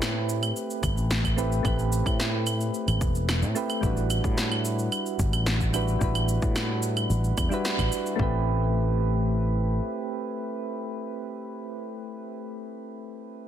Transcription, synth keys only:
Already playing: A3 C4 E4 G4 B4
1.36 A3 C4 E4 G4 B4
1.63 A3 C4 E4 G4
1.68 B4
3.55 A3 C4 E4 G4 B4
3.81 G3 D4 E4 F#4
3.86 B4
5.73 G3 D4 E4 F#4 B4
5.99 G3 D4 E4 F#4
6.04 B4
7.49 G3 D4 E4 F#4
7.54 B4
8.16 A3 C4 E4
8.21 G4 B4

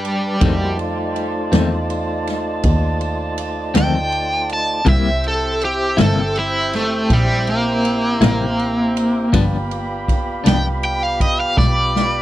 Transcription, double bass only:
Already playing: G2
0.42 F2
1.52 E2
2.64 D#2
3.75 D2
4.87 C2
5.98 G1
7.10 A#1
8.21 A1
9.33 G1
10.46 C2
11.58 B1

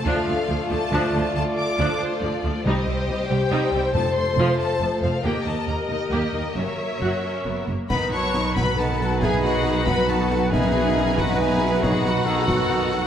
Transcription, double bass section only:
0.06 D2
0.27 D2
0.49 D2
0.71 D2
0.93 D2
1.13 D2
1.35 D2
1.79 D2
2.22 D2
2.44 D2
2.66 C2
2.87 C2
3.08 C2
3.29 C2
3.51 C2
3.73 C2
3.94 F1
4.37 F1
4.80 F1
5.02 F1
5.24 D#2
5.46 D#2
5.68 D#2
5.89 D#2
6.11 D#2
6.33 D#2
6.56 F#1
7.01 F#1
7.46 F#1
7.69 F#1
7.91 B1

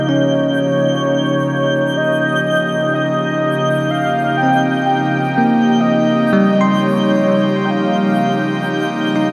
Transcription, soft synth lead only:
0.07 C#5
1.97 D#5
2.94 D#5
3.91 F5
4.37 G5
4.86 G5
5.80 D#5
6.75 C#5
7.65 G5
7.70 F5

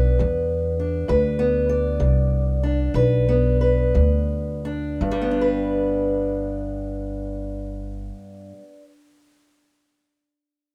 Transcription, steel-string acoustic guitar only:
Already playing: B3 D4 B4
0.19 G3
0.80 D4
1.08 G2 B4
1.39 B3
1.69 D5
2.00 G3
2.63 D4
2.94 G2 B4
3.29 B3
3.61 B4
3.95 G3
4.65 D4
5.02 G2
5.11 G3
5.22 B3
5.31 D4
5.41 B4

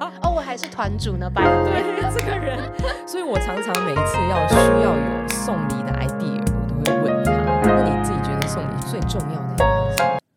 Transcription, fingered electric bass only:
0.84 F#1
1.02 C2
1.41 F1
2.01 G#1
3.96 F#1
4.14 F1
4.53 A#1
5.70 muted fingered electric bass stroke
5.90 C2
6.47 A#1
7.25 D#2
7.64 G#1
8.81 muted fingered electric bass stroke
9.02 A#1
9.59 G#1

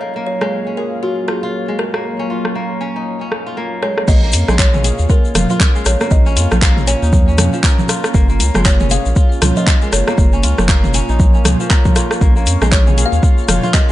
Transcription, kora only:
Already playing: C#4 D#4 F4 A#4
0.01 A#3
0.16 A#3
0.41 G#3
0.67 C#4
0.77 G#4
1.03 F4
1.28 F4
1.43 F4
1.68 G#3
1.94 A#3
2.19 C#4
2.30 F4
2.55 A#3
2.81 C#4
2.96 D#4
3.21 C#4
3.46 F4
3.57 A#3
3.83 G#3
4.08 A#3
4.23 A#3
4.48 G#3
4.74 C#4
4.84 G#4
5.10 F4
5.35 F4
5.50 F4
5.75 G#3
6.01 A#3
6.26 C#4
6.37 F4
6.62 A#3
6.87 C#4
7.02 D#4
7.28 C#4
7.53 F3
7.64 A#4
7.89 F4
8.14 A#3
8.29 A#3
8.55 G#3
8.80 C#4
8.91 G#4
9.16 F4
9.42 F4
9.57 F4
9.82 G#3
10.08 A#3
10.33 C#4
10.44 F4
10.69 A#3
10.95 C#4
11.09 D#4
11.35 C#4
11.60 F3
11.71 A#4
11.96 F4
12.22 A#3
12.36 A#3
12.62 G#3
12.87 C#4
12.97 G#4
13.23 F4
13.48 F4
13.63 F4

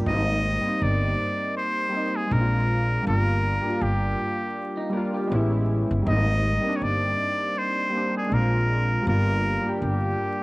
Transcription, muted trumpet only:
0.08 D#5
0.83 D5
1.57 C5
2.16 G#4
2.33 A#4
3.07 A#4
3.82 G4
6.08 D#5
6.76 C#5
6.83 D5
7.58 C5
8.17 G#4
8.33 A#4
9.08 A#4
9.83 G4

